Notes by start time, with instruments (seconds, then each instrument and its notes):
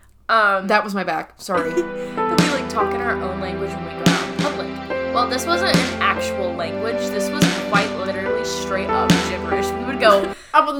1.54 string section E2 E3 G3 B3 B4, felt piano B4
2.17 felt piano A4
2.38 snare
2.80 felt piano G4
3.22 string section C4 G4
4.06 snare
4.39 snare
4.90 string section F2 F3 A3, felt piano C5
5.53 felt piano C5
5.74 snare
6.16 felt piano C5
6.58 string section G2 G3 B3 D4 D5
7.42 snare
7.74 snare
8.26 string section E2 E3 B3 B4, felt piano B4
8.89 felt piano A4
9.10 snare
9.52 felt piano G4
9.94 string section C4 G4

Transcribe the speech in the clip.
Um, That was my back. Sorry. that we like talk in our own language when we go out in public. Well, this wasn't an actual language. This was quite literally straight up gibberish. We would go,